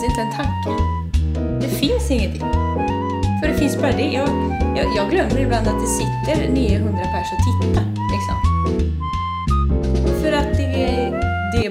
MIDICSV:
0, 0, Header, 1, 6, 480
1, 0, Start_track
1, 0, Key_signature, 4, "minor"
1, 0, Tempo, 347423
1, 1094, Time_signature, 3, 2, 24, 8
1, 16058, End_track
2, 0, Start_track
2, 0, Title_t, "Flute"
2, 0, Program_c, 0, 73
2, 0, Note_on_c, 0, 82, 87
2, 463, Note_on_c, 0, 80, 77
2, 484, Note_off_c, 0, 82, 0
2, 669, Note_on_c, 0, 82, 82
2, 690, Note_off_c, 0, 80, 0
2, 928, Note_off_c, 0, 82, 0
2, 936, Note_on_c, 0, 83, 91
2, 1371, Note_off_c, 0, 83, 0
2, 3331, Note_on_c, 0, 82, 80
2, 3541, Note_on_c, 0, 83, 93
2, 3562, Note_off_c, 0, 82, 0
2, 3816, Note_off_c, 0, 83, 0
2, 3830, Note_on_c, 0, 80, 104
2, 4007, Note_on_c, 0, 82, 87
2, 4028, Note_off_c, 0, 80, 0
2, 4171, Note_on_c, 0, 83, 106
2, 4191, Note_off_c, 0, 82, 0
2, 4331, Note_on_c, 0, 82, 71
2, 4351, Note_off_c, 0, 83, 0
2, 4474, Note_on_c, 0, 80, 83
2, 4495, Note_off_c, 0, 82, 0
2, 4751, Note_off_c, 0, 80, 0
2, 4759, Note_on_c, 0, 76, 86
2, 4947, Note_on_c, 0, 75, 73
2, 4968, Note_off_c, 0, 76, 0
2, 5239, Note_off_c, 0, 75, 0
2, 5245, Note_on_c, 0, 76, 89
2, 5432, Note_on_c, 0, 78, 77
2, 5452, Note_off_c, 0, 76, 0
2, 5702, Note_off_c, 0, 78, 0
2, 5710, Note_on_c, 0, 80, 83
2, 5907, Note_on_c, 0, 82, 92
2, 5928, Note_off_c, 0, 80, 0
2, 6199, Note_off_c, 0, 82, 0
2, 6209, Note_on_c, 0, 79, 90
2, 6408, Note_on_c, 0, 80, 83
2, 6429, Note_off_c, 0, 79, 0
2, 6683, Note_off_c, 0, 80, 0
2, 6692, Note_on_c, 0, 83, 112
2, 6852, Note_off_c, 0, 83, 0
2, 6885, Note_on_c, 0, 82, 85
2, 7055, Note_off_c, 0, 82, 0
2, 7831, Note_on_c, 0, 83, 82
2, 8123, Note_on_c, 0, 82, 96
2, 8144, Note_off_c, 0, 83, 0
2, 8314, Note_on_c, 0, 81, 84
2, 8335, Note_off_c, 0, 82, 0
2, 8785, Note_off_c, 0, 81, 0
2, 9572, Note_on_c, 0, 81, 93
2, 10261, Note_on_c, 0, 83, 82
2, 10282, Note_off_c, 0, 81, 0
2, 10536, Note_off_c, 0, 83, 0
2, 11020, Note_on_c, 0, 83, 96
2, 11677, Note_on_c, 0, 85, 102
2, 11698, Note_off_c, 0, 83, 0
2, 11964, Note_off_c, 0, 85, 0
2, 12445, Note_on_c, 0, 84, 95
2, 13055, Note_off_c, 0, 84, 0
2, 13129, Note_on_c, 0, 87, 90
2, 13297, Note_off_c, 0, 87, 0
2, 13904, Note_on_c, 0, 73, 84
2, 14059, Note_off_c, 0, 73, 0
2, 14110, Note_on_c, 0, 73, 71
2, 14362, Note_off_c, 0, 73, 0
2, 14409, Note_on_c, 0, 75, 73
2, 14879, Note_on_c, 0, 77, 81
2, 14899, Note_off_c, 0, 75, 0
2, 15049, Note_on_c, 0, 79, 91
2, 15070, Note_off_c, 0, 77, 0
2, 15331, Note_off_c, 0, 79, 0
2, 15352, Note_on_c, 0, 77, 97
2, 16058, Note_off_c, 0, 77, 0
2, 16058, End_track
3, 0, Start_track
3, 0, Title_t, "Grand piano"
3, 0, Program_c, 1, 0
3, 896, Note_on_c, 1, 58, 80
3, 907, Note_on_c, 1, 63, 65
3, 915, Note_on_c, 1, 68, 68
3, 916, Note_on_c, 1, 73, 76
3, 1068, Note_off_c, 1, 58, 0
3, 1073, Note_off_c, 1, 63, 0
3, 1077, Note_off_c, 1, 68, 0
3, 1078, Note_off_c, 1, 73, 0
3, 1863, Note_on_c, 1, 59, 56
3, 1873, Note_on_c, 1, 64, 61
3, 1873, Note_on_c, 1, 70, 56
3, 1889, Note_on_c, 1, 75, 65
3, 2493, Note_off_c, 1, 59, 0
3, 2498, Note_off_c, 1, 64, 0
3, 2498, Note_off_c, 1, 70, 0
3, 2506, Note_off_c, 1, 75, 0
3, 3319, Note_on_c, 1, 59, 57
3, 3332, Note_on_c, 1, 64, 52
3, 3337, Note_on_c, 1, 70, 63
3, 3345, Note_on_c, 1, 75, 66
3, 3766, Note_off_c, 1, 59, 0
3, 3772, Note_off_c, 1, 64, 0
3, 3775, Note_off_c, 1, 70, 0
3, 3779, Note_off_c, 1, 75, 0
3, 3798, Note_on_c, 1, 56, 58
3, 3803, Note_on_c, 1, 61, 56
3, 3803, Note_on_c, 1, 66, 60
3, 3814, Note_on_c, 1, 71, 69
3, 4421, Note_off_c, 1, 56, 0
3, 4423, Note_off_c, 1, 61, 0
3, 4423, Note_off_c, 1, 66, 0
3, 4429, Note_off_c, 1, 71, 0
3, 4740, Note_on_c, 1, 54, 68
3, 4750, Note_on_c, 1, 59, 64
3, 4759, Note_on_c, 1, 64, 60
3, 4764, Note_on_c, 1, 70, 74
3, 5196, Note_off_c, 1, 54, 0
3, 5202, Note_off_c, 1, 59, 0
3, 5206, Note_off_c, 1, 64, 0
3, 5209, Note_off_c, 1, 70, 0
3, 5209, Note_on_c, 1, 56, 63
3, 5219, Note_on_c, 1, 61, 59
3, 5228, Note_on_c, 1, 66, 58
3, 5234, Note_on_c, 1, 71, 70
3, 5847, Note_off_c, 1, 56, 0
3, 5852, Note_off_c, 1, 61, 0
3, 5856, Note_off_c, 1, 66, 0
3, 5859, Note_off_c, 1, 71, 0
3, 5867, Note_on_c, 1, 56, 68
3, 5877, Note_on_c, 1, 61, 63
3, 5885, Note_on_c, 1, 66, 60
3, 5894, Note_on_c, 1, 71, 67
3, 6149, Note_off_c, 1, 56, 0
3, 6154, Note_off_c, 1, 61, 0
3, 6158, Note_off_c, 1, 66, 0
3, 6162, Note_off_c, 1, 71, 0
3, 6357, Note_on_c, 1, 61, 54
3, 6361, Note_on_c, 1, 56, 57
3, 6366, Note_on_c, 1, 66, 59
3, 6370, Note_on_c, 1, 71, 62
3, 7084, Note_off_c, 1, 61, 0
3, 7087, Note_off_c, 1, 56, 0
3, 7089, Note_off_c, 1, 66, 0
3, 7091, Note_off_c, 1, 71, 0
3, 7321, Note_on_c, 1, 56, 64
3, 7322, Note_on_c, 1, 61, 62
3, 7333, Note_on_c, 1, 66, 63
3, 7336, Note_on_c, 1, 71, 78
3, 7596, Note_off_c, 1, 56, 0
3, 7596, Note_off_c, 1, 61, 0
3, 7602, Note_off_c, 1, 66, 0
3, 7604, Note_off_c, 1, 71, 0
3, 7797, Note_on_c, 1, 61, 63
3, 7798, Note_on_c, 1, 56, 76
3, 7816, Note_on_c, 1, 66, 59
3, 7822, Note_on_c, 1, 71, 75
3, 8286, Note_off_c, 1, 61, 0
3, 8287, Note_off_c, 1, 56, 0
3, 8296, Note_off_c, 1, 66, 0
3, 8299, Note_off_c, 1, 71, 0
3, 8764, Note_on_c, 1, 57, 61
3, 8765, Note_on_c, 1, 52, 69
3, 8773, Note_on_c, 1, 63, 63
3, 8777, Note_on_c, 1, 68, 75
3, 9488, Note_off_c, 1, 52, 0
3, 9488, Note_off_c, 1, 57, 0
3, 9492, Note_off_c, 1, 63, 0
3, 9495, Note_off_c, 1, 68, 0
3, 10493, Note_on_c, 1, 54, 70
3, 10501, Note_on_c, 1, 59, 60
3, 10511, Note_on_c, 1, 64, 64
3, 10514, Note_on_c, 1, 69, 80
3, 10667, Note_off_c, 1, 54, 0
3, 10671, Note_off_c, 1, 59, 0
3, 10676, Note_off_c, 1, 64, 0
3, 10678, Note_off_c, 1, 69, 0
3, 11935, Note_on_c, 1, 54, 77
3, 11947, Note_on_c, 1, 59, 65
3, 11958, Note_on_c, 1, 64, 72
3, 11959, Note_on_c, 1, 69, 79
3, 12108, Note_off_c, 1, 54, 0
3, 12114, Note_off_c, 1, 59, 0
3, 12119, Note_off_c, 1, 64, 0
3, 12120, Note_off_c, 1, 69, 0
3, 13392, Note_on_c, 1, 55, 67
3, 13393, Note_on_c, 1, 60, 53
3, 13407, Note_on_c, 1, 65, 53
3, 13411, Note_on_c, 1, 69, 70
3, 13843, Note_off_c, 1, 55, 0
3, 13843, Note_off_c, 1, 60, 0
3, 13850, Note_off_c, 1, 65, 0
3, 13852, Note_off_c, 1, 69, 0
3, 13868, Note_on_c, 1, 53, 82
3, 13875, Note_on_c, 1, 58, 72
3, 13879, Note_on_c, 1, 63, 65
3, 13884, Note_on_c, 1, 68, 78
3, 14497, Note_off_c, 1, 53, 0
3, 14501, Note_off_c, 1, 58, 0
3, 14502, Note_off_c, 1, 63, 0
3, 14505, Note_off_c, 1, 68, 0
3, 14818, Note_on_c, 1, 55, 60
3, 14832, Note_on_c, 1, 60, 58
3, 14839, Note_on_c, 1, 65, 61
3, 14840, Note_on_c, 1, 70, 76
3, 15453, Note_off_c, 1, 55, 0
3, 15460, Note_off_c, 1, 60, 0
3, 15463, Note_off_c, 1, 65, 0
3, 15464, Note_off_c, 1, 70, 0
3, 15966, Note_on_c, 1, 51, 56
3, 15972, Note_on_c, 1, 56, 50
3, 15973, Note_on_c, 1, 61, 47
3, 15990, Note_on_c, 1, 67, 62
3, 16058, Note_off_c, 1, 51, 0
3, 16058, Note_off_c, 1, 56, 0
3, 16058, Note_off_c, 1, 61, 0
3, 16058, Note_off_c, 1, 67, 0
3, 16058, End_track
4, 0, Start_track
4, 0, Title_t, "Upright bass"
4, 0, Program_c, 2, 32
4, 111, Note_on_c, 2, 49, 94
4, 587, Note_off_c, 2, 49, 0
4, 606, Note_on_c, 2, 42, 80
4, 1075, Note_off_c, 2, 42, 0
4, 1085, Note_on_c, 2, 40, 80
4, 1555, Note_off_c, 2, 40, 0
4, 1567, Note_on_c, 2, 39, 104
4, 2036, Note_off_c, 2, 39, 0
4, 2058, Note_on_c, 2, 35, 76
4, 2521, Note_off_c, 2, 35, 0
4, 2531, Note_on_c, 2, 37, 73
4, 2998, Note_off_c, 2, 37, 0
4, 3012, Note_on_c, 2, 39, 89
4, 3479, Note_off_c, 2, 39, 0
4, 3487, Note_on_c, 2, 40, 73
4, 3956, Note_off_c, 2, 40, 0
4, 3968, Note_on_c, 2, 42, 74
4, 4437, Note_off_c, 2, 42, 0
4, 4458, Note_on_c, 2, 43, 89
4, 4734, Note_off_c, 2, 43, 0
4, 4932, Note_on_c, 2, 44, 89
4, 5385, Note_off_c, 2, 44, 0
4, 5393, Note_on_c, 2, 42, 74
4, 5869, Note_off_c, 2, 42, 0
4, 5883, Note_on_c, 2, 40, 93
4, 6342, Note_off_c, 2, 40, 0
4, 6350, Note_on_c, 2, 39, 86
4, 6639, Note_off_c, 2, 39, 0
4, 6830, Note_on_c, 2, 37, 77
4, 7308, Note_off_c, 2, 37, 0
4, 7320, Note_on_c, 2, 32, 88
4, 7784, Note_off_c, 2, 32, 0
4, 7792, Note_on_c, 2, 34, 75
4, 8269, Note_off_c, 2, 34, 0
4, 8279, Note_on_c, 2, 35, 74
4, 8753, Note_off_c, 2, 35, 0
4, 8765, Note_on_c, 2, 37, 96
4, 9231, Note_off_c, 2, 37, 0
4, 9239, Note_on_c, 2, 42, 91
4, 9713, Note_off_c, 2, 42, 0
4, 9730, Note_on_c, 2, 40, 82
4, 10009, Note_off_c, 2, 40, 0
4, 10204, Note_on_c, 2, 42, 90
4, 10675, Note_off_c, 2, 42, 0
4, 10687, Note_on_c, 2, 44, 92
4, 11156, Note_off_c, 2, 44, 0
4, 11168, Note_on_c, 2, 42, 88
4, 11637, Note_off_c, 2, 42, 0
4, 11647, Note_on_c, 2, 40, 98
4, 12116, Note_off_c, 2, 40, 0
4, 12128, Note_on_c, 2, 39, 77
4, 12597, Note_off_c, 2, 39, 0
4, 12613, Note_on_c, 2, 41, 79
4, 13075, Note_off_c, 2, 41, 0
4, 13083, Note_on_c, 2, 37, 96
4, 13555, Note_off_c, 2, 37, 0
4, 13562, Note_on_c, 2, 36, 78
4, 14034, Note_off_c, 2, 36, 0
4, 14057, Note_on_c, 2, 37, 65
4, 14522, Note_off_c, 2, 37, 0
4, 14544, Note_on_c, 2, 41, 96
4, 15006, Note_off_c, 2, 41, 0
4, 15013, Note_on_c, 2, 39, 75
4, 15481, Note_off_c, 2, 39, 0
4, 15498, Note_on_c, 2, 41, 69
4, 15964, Note_off_c, 2, 41, 0
4, 15974, Note_on_c, 2, 44, 89
4, 16058, Note_off_c, 2, 44, 0
4, 16058, End_track
5, 0, Start_track
5, 0, Title_t, "Muted upright bass strokes"
5, 4754, Note_on_c, 9, 29, 42
5, 4892, Note_off_c, 9, 29, 0
5, 6657, Note_on_c, 9, 29, 43
5, 6796, Note_off_c, 9, 29, 0
5, 10024, Note_on_c, 9, 29, 42
5, 10162, Note_off_c, 9, 29, 0
5, 16058, End_track
6, 0, Start_track
6, 0, Title_t, "Drums"
6, 127, Note_on_c, 9, 44, 59
6, 127, Note_on_c, 9, 51, 63
6, 265, Note_off_c, 9, 44, 0
6, 265, Note_off_c, 9, 51, 0
6, 597, Note_on_c, 9, 51, 60
6, 735, Note_off_c, 9, 51, 0
6, 1074, Note_on_c, 9, 51, 63
6, 1212, Note_off_c, 9, 51, 0
6, 1573, Note_on_c, 9, 44, 60
6, 1573, Note_on_c, 9, 51, 71
6, 1711, Note_off_c, 9, 44, 0
6, 1711, Note_off_c, 9, 51, 0
6, 1861, Note_on_c, 9, 51, 43
6, 1999, Note_off_c, 9, 51, 0
6, 2211, Note_on_c, 9, 38, 59
6, 2349, Note_off_c, 9, 38, 0
6, 2376, Note_on_c, 9, 38, 81
6, 2514, Note_off_c, 9, 38, 0
6, 2537, Note_on_c, 9, 36, 74
6, 2538, Note_on_c, 9, 49, 73
6, 2675, Note_off_c, 9, 36, 0
6, 2676, Note_off_c, 9, 49, 0
6, 3016, Note_on_c, 9, 44, 46
6, 3016, Note_on_c, 9, 51, 64
6, 3154, Note_off_c, 9, 44, 0
6, 3154, Note_off_c, 9, 51, 0
6, 3316, Note_on_c, 9, 51, 43
6, 3454, Note_off_c, 9, 51, 0
6, 3494, Note_on_c, 9, 51, 58
6, 3632, Note_off_c, 9, 51, 0
6, 3975, Note_on_c, 9, 51, 55
6, 4113, Note_off_c, 9, 51, 0
6, 4276, Note_on_c, 9, 51, 42
6, 4415, Note_off_c, 9, 51, 0
6, 4460, Note_on_c, 9, 44, 66
6, 4460, Note_on_c, 9, 51, 66
6, 4598, Note_off_c, 9, 44, 0
6, 4598, Note_off_c, 9, 51, 0
6, 4755, Note_on_c, 9, 36, 52
6, 4893, Note_off_c, 9, 36, 0
6, 4934, Note_on_c, 9, 44, 60
6, 4934, Note_on_c, 9, 51, 67
6, 5072, Note_off_c, 9, 44, 0
6, 5072, Note_off_c, 9, 51, 0
6, 5237, Note_on_c, 9, 51, 50
6, 5375, Note_off_c, 9, 51, 0
6, 5410, Note_on_c, 9, 51, 64
6, 5548, Note_off_c, 9, 51, 0
6, 5889, Note_on_c, 9, 44, 54
6, 5889, Note_on_c, 9, 51, 69
6, 6027, Note_off_c, 9, 44, 0
6, 6027, Note_off_c, 9, 51, 0
6, 6359, Note_on_c, 9, 51, 59
6, 6497, Note_off_c, 9, 51, 0
6, 6666, Note_on_c, 9, 36, 66
6, 6804, Note_off_c, 9, 36, 0
6, 6843, Note_on_c, 9, 51, 64
6, 6982, Note_off_c, 9, 51, 0
6, 7141, Note_on_c, 9, 51, 44
6, 7279, Note_off_c, 9, 51, 0
6, 7319, Note_on_c, 9, 44, 58
6, 7319, Note_on_c, 9, 51, 73
6, 7457, Note_off_c, 9, 44, 0
6, 7457, Note_off_c, 9, 51, 0
6, 7620, Note_on_c, 9, 38, 50
6, 7759, Note_off_c, 9, 38, 0
6, 7797, Note_on_c, 9, 51, 61
6, 7935, Note_off_c, 9, 51, 0
6, 8279, Note_on_c, 9, 51, 66
6, 8417, Note_off_c, 9, 51, 0
6, 8438, Note_on_c, 9, 38, 24
6, 8577, Note_off_c, 9, 38, 0
6, 8602, Note_on_c, 9, 38, 41
6, 8740, Note_off_c, 9, 38, 0
6, 8761, Note_on_c, 9, 44, 60
6, 8761, Note_on_c, 9, 51, 61
6, 8899, Note_off_c, 9, 44, 0
6, 8899, Note_off_c, 9, 51, 0
6, 9058, Note_on_c, 9, 51, 48
6, 9196, Note_off_c, 9, 51, 0
6, 9238, Note_on_c, 9, 51, 64
6, 9376, Note_off_c, 9, 51, 0
6, 9725, Note_on_c, 9, 51, 64
6, 9863, Note_off_c, 9, 51, 0
6, 10210, Note_on_c, 9, 51, 65
6, 10349, Note_off_c, 9, 51, 0
6, 10521, Note_on_c, 9, 51, 72
6, 10523, Note_on_c, 9, 38, 41
6, 10659, Note_off_c, 9, 51, 0
6, 10661, Note_off_c, 9, 38, 0
6, 10696, Note_on_c, 9, 44, 62
6, 10834, Note_off_c, 9, 44, 0
6, 10994, Note_on_c, 9, 51, 52
6, 11132, Note_off_c, 9, 51, 0
6, 11176, Note_on_c, 9, 51, 68
6, 11177, Note_on_c, 9, 38, 36
6, 11314, Note_off_c, 9, 51, 0
6, 11315, Note_off_c, 9, 38, 0
6, 11476, Note_on_c, 9, 36, 57
6, 11614, Note_off_c, 9, 36, 0
6, 11663, Note_on_c, 9, 44, 64
6, 11663, Note_on_c, 9, 51, 64
6, 11801, Note_off_c, 9, 44, 0
6, 11801, Note_off_c, 9, 51, 0
6, 11965, Note_on_c, 9, 51, 52
6, 11967, Note_on_c, 9, 38, 38
6, 12103, Note_off_c, 9, 51, 0
6, 12105, Note_off_c, 9, 38, 0
6, 12146, Note_on_c, 9, 51, 62
6, 12285, Note_off_c, 9, 51, 0
6, 12617, Note_on_c, 9, 51, 61
6, 12755, Note_off_c, 9, 51, 0
6, 13099, Note_on_c, 9, 44, 50
6, 13099, Note_on_c, 9, 51, 71
6, 13237, Note_off_c, 9, 44, 0
6, 13237, Note_off_c, 9, 51, 0
6, 13393, Note_on_c, 9, 36, 65
6, 13531, Note_off_c, 9, 36, 0
6, 13570, Note_on_c, 9, 38, 47
6, 13708, Note_off_c, 9, 38, 0
6, 13734, Note_on_c, 9, 38, 62
6, 13873, Note_off_c, 9, 38, 0
6, 13894, Note_on_c, 9, 38, 88
6, 14032, Note_off_c, 9, 38, 0
6, 14059, Note_on_c, 9, 36, 75
6, 14063, Note_on_c, 9, 49, 69
6, 14197, Note_off_c, 9, 36, 0
6, 14201, Note_off_c, 9, 49, 0
6, 14360, Note_on_c, 9, 36, 76
6, 14365, Note_on_c, 9, 51, 64
6, 14498, Note_off_c, 9, 36, 0
6, 14504, Note_off_c, 9, 51, 0
6, 14546, Note_on_c, 9, 44, 61
6, 14685, Note_off_c, 9, 44, 0
6, 14832, Note_on_c, 9, 51, 40
6, 14970, Note_off_c, 9, 51, 0
6, 15023, Note_on_c, 9, 51, 51
6, 15161, Note_off_c, 9, 51, 0
6, 15495, Note_on_c, 9, 51, 55
6, 15633, Note_off_c, 9, 51, 0
6, 15973, Note_on_c, 9, 44, 60
6, 15973, Note_on_c, 9, 51, 60
6, 16058, Note_off_c, 9, 44, 0
6, 16058, Note_off_c, 9, 51, 0
6, 16058, End_track
0, 0, End_of_file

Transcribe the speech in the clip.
det inte en tanke. Det finns ingenting. För det finns bara det. Jag, Jag, jag glömmer ibland att det sitter 900 pers och tittar. Liksom. För att det, det